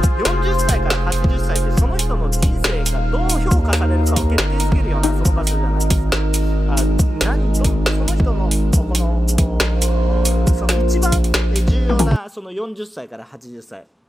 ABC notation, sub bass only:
X:1
M:4/4
L:1/8
Q:"Swing 16ths" 1/4=138
K:Ebmix
V:1 name="Sub bass" clef=bass
z F,,,4 F,,,3 | E,,,4 E,,,4 | E,,4 G,,,4 | A,,,4 A,,,4 |
z A,,,4 A,,,3 | B,,,4 B,,,4 | B,,,4 B,,,4 |]